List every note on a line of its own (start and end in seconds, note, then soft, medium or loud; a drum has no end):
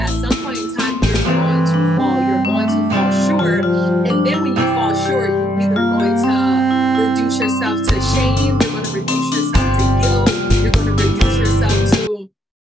0.00 0.31 A1 medium
0.07 0.26 E4 medium
0.07 closed hi-hat medium
0.30 0.68 E4 medium
0.30 snare medium
0.30 closed hi-hat medium
0.55 closed hi-hat medium
0.78 0.97 C4 medium
0.78 snare soft
1.02 1.21 A1 medium
1.02 1.21 G4 medium
1.02 snare medium
1.14 snare medium
1.25 2.88 G2 medium
1.25 2.88 C3 medium
1.25 2.89 E3 medium
1.25 2.00 E3 medium
1.25 2.89 A3 medium
1.25 1.63 C4 medium
1.25 2.90 C4 medium
1.74 2.10 D4 medium
1.98 2.45 C4 loud
2.45 2.95 A3 medium
2.45 2.63 C4 medium
2.68 2.86 D4 medium
2.90 4.54 G2 medium
2.90 4.54 C3 medium
2.90 4.55 F3 medium
2.90 4.55 G3 medium
2.90 3.42 G3 medium
2.90 3.29 C4 medium
2.90 4.55 C4 medium
3.39 3.57 E3 medium
3.39 3.57 F4 medium
3.56 3.66 G3 medium
3.63 4.35 F3 medium
3.63 4.00 F4 medium
4.10 4.29 D4 medium
4.34 4.52 E4 medium
4.56 7.85 G2 medium
4.56 7.85 C3 medium
4.56 7.86 E3 medium
4.56 7.86 G3 medium
4.56 7.86 C4 medium
4.56 4.94 E4 medium
5.05 5.42 G4 medium
5.53 5.78 G3 medium
5.76 6.26 A#3 medium
5.76 5.95 F4 medium
6.00 6.18 G4 medium
6.24 6.60 C4 medium
6.24 7.66 C4 loud
6.71 6.89 E4 medium
6.95 7.31 E4 medium
7.42 7.60 C4 medium
7.66 7.84 E4 medium
7.88 8.61 G1 medium
7.88 9.51 C3 medium
7.88 9.52 E3 medium
7.88 9.52 A3 medium
7.88 8.26 C4 medium
7.88 9.53 C4 medium
7.88 kick loud
7.88 closed hi-hat medium
8.13 snare soft
8.13 closed hi-hat medium
8.37 8.73 D4 medium
8.37 closed hi-hat medium
8.60 snare loud
8.60 closed hi-hat medium
8.84 closed hi-hat medium
9.08 9.26 C4 medium
9.08 closed hi-hat medium
9.32 9.50 D4 medium
9.32 closed hi-hat medium
9.54 10.27 G1 loud
9.54 11.17 C3 medium
9.54 11.18 F3 medium
9.54 11.18 G3 medium
9.54 9.92 C4 medium
9.54 11.19 C4 medium
9.54 kick loud
9.54 closed hi-hat medium
9.79 closed hi-hat medium
10.03 10.21 F4 medium
10.03 closed hi-hat medium
10.26 10.63 F4 medium
10.26 snare loud
10.26 closed hi-hat medium
10.50 10.68 G1 medium
10.50 snare soft
10.50 closed hi-hat medium
10.74 11.09 G1 loud
10.74 10.92 D4 medium
10.74 kick loud
10.74 snare soft
10.74 closed hi-hat medium
10.98 11.16 E4 medium
10.98 snare soft
10.98 closed hi-hat medium
11.19 11.93 G1 loud
11.19 12.07 C3 medium
11.19 12.07 E3 medium
11.19 12.07 G3 medium
11.19 12.07 C4 medium
11.19 11.58 E4 medium
11.19 kick loud
11.19 closed hi-hat medium
11.45 closed hi-hat medium
11.69 12.05 G4 medium
11.69 snare soft
11.69 closed hi-hat medium
11.92 snare loud
11.92 closed hi-hat medium